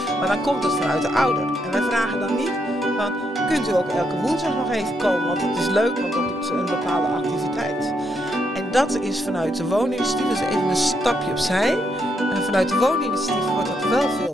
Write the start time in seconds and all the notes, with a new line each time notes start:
0.07 D2 A2 D3 D4 E4 F#4
0.27 A4
0.45 D3 D4 E4 F#4
0.62 D2 A2 D3 D4 E4 F#4 D5
0.77 D5
0.82 E5
0.99 D3 D4 E4 F#4
1.17 D2 A2 D3 D4 E4 F#4 D5
1.55 D3 D4 E4 F#4 C5
1.72 G3 B3 D4 G4 B4
1.91 B4
2.12 G3 B3 D4 G4
2.28 G3 B3 D4 G4 A4
2.46 G4
2.66 G3 B3 D4 G4
2.82 G3 B3 D4 G4 B4
3.20 G3 B3 D4 G4
3.36 D2 A2 D3 D4 E4 F#4
3.56 F#4
3.74 D3 D4 E4 F#4
3.90 D2 A2 D3 D4 E4 F#4 A4
4.27 D3 D4 A4
4.31 E4 F#4
4.44 D2 A2 D3 F#4
4.48 D4 E4 F#4
4.82 D3 D4 E4 A4
4.86 F#4
5.00 G3 B3 B4
5.04 D4 G4
5.36 G3 G4 A4
5.41 B3 D4 G4
5.57 G3 B3 D4 G4 B4
5.96 G3 B3 D4 G4 C5
6.12 G3 B3 D4 G4 D5
6.51 G3 B3 D4 G4
6.67 D2 A2 D3 D4 E4 F#4
6.81 E4
6.88 F#4
7.06 D3 D4 E4 F#4
7.23 D2 A2 D3 D4 E4 F#4 A4
7.60 D3 D4 E4 F#4 A4
7.77 D2 A2 D3 D4 E4 F#4
8.15 D3 D4 E4 F#4
8.27 A4
8.32 G3 B3 D4 G4
8.70 G3 B3 D4 G4
8.89 G3 B3 D4 G4
9.25 G3 B3 D4 G4
9.42 G3 B3 D4 G4
9.80 G3 B3 D4 G4
9.98 D2 A2 D3 D4 E4 F#4
10.18 F#4
10.35 D3 D4 E4 F#4 G4
10.53 D2 A2 D3 D4 E4 F#4 A4
10.90 D3 D4 E4 F#4 A4
11.01 G4
11.08 D2 A2 D3 D4 E4 F#4
11.44 D3 D4 E4 F#4 A4
11.62 G3 B3 D4 G4 B4
11.99 G3 B3 D4 G4 A4
12.18 G3 B3 D4 G4 B4
12.36 B4
12.54 G3 B3 D4 G4 C5
12.71 G3 B3 D4 G4 D5
13.09 G3 B3 D4 G4
13.28 D2 A2 D3 D4 E4 F#4
13.48 A4
13.65 D3 D4 E4 F#4 C5
13.82 D2 A2 D3 D4 E4 F#4 D5
14.01 E5
14.19 D3 D4 E4 F#4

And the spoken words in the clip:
Maar dan komt het vanuit de ouder. En wij vragen dan niet van kunt u ook elke woensdag nog even komen, want dat is leuk, want dan doet ze een bepaalde activiteit. En dat is vanuit de wooninitiatieven, dus even een stapje opzij. En vanuit de wooninitiatieven wordt dat wel veel